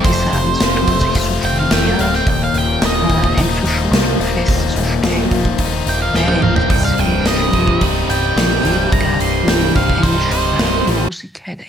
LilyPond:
<<
  \new Staff \with { instrumentName = "Lead electric guitar" } { \time 4/4 \key c \dorian \tempo 4 = 108 c''2 r8 g''16 f''16 g''16 g''16 f''16 g''16 | g''16 f''16 g''8 ees''4 r2 | r2 r8 g''16 f''16 g''16 g''16 f''16 g''16 | g''16 f''16 g''8 ees''4 r8 g''4. |
bes''8 c'''8 g''8 f''8 c''8 c''4 r8 | }
  \new Staff \with { instrumentName = "Overdriven electric guitar" } { \clef bass \time 4/4 \key c \dorian <f, a c' f'>8 c8 f8 a8 f'8 c'8 a8 c'8 | ees,8 bes,8 ees8 f8 ees'8 bes8 f8 bes8 | ees,8 bes,8 ees8 f8 ees'8 bes8 f8 bes8 | c,8 g,8 g,8 c8 ees'8 g8 c8 g8 |
c,8 g,8 g,8 c8 ees'8 g8 c8 g8 | }
  \new Staff \with { instrumentName = "Overdriven electric guitar" } { \clef bass \time 4/4 \key c \dorian r1 | r1 | r1 | c,8 c8 g8 c8 g8 ees'8 c8 g,8 |
c,8 c8 g8 c8 g8 ees'8 c8 g,8 | }
  \new Staff \with { instrumentName = "Picked electric bass" } { \clef bass \time 4/4 \key c \dorian f,,8 f,,8 f,,8 f,,8 f,,8 f,,8 f,,8 d,,8 | ees,,8 ees,,8 ees,,8 ees,,8 ees,,8 ees,,8 c,8 ees,,8 | ees,,8 ees,,8 ees,,8 ees,,8 ees,,8 ees,,8 ees,,8 d,,8 | c,,8 c,,8 c,,8 c,,8 c,,8 c,,8 bes,,8 c,,8 |
c,,8 c,,8 c,,8 c,,8 c,,8 c,,8 c,,8 a,,8 | }
  \new DrumStaff \with { instrumentName = "Drums" } \drummode { \time 4/4 <hho bd>8 hho8 <hho sn>8 <hho bd>16 bd16 <hho bd>8 hho8 <hho sn>8 hho16 sn16 | <hho bd>8 hho8 <hho sn>8 <hho bd>16 bd16 <hho bd>8 hho8 <hho sn>8 hho8 | <hho bd>8 hho8 <hho sn>8 <hho bd>16 bd16 <hho bd>8 hho8 sn16 tommh16 toml16 tomfh16 | <hho bd>8 hho8 <hho sn>8 <hho bd>16 bd16 <hho bd>8 hho8 <hho sn>8 hho8 |
<hho bd>8 hho8 <hho sn>8 <hho bd>16 bd16 <hho bd>8 hho8 <hho sn>8 hho8 | }
>>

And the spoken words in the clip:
die sagen, sie tun sich so schwer, äh, ein Verschulden festzustellen, weil zwischen den Ehegatten eine Sprachlosigkeit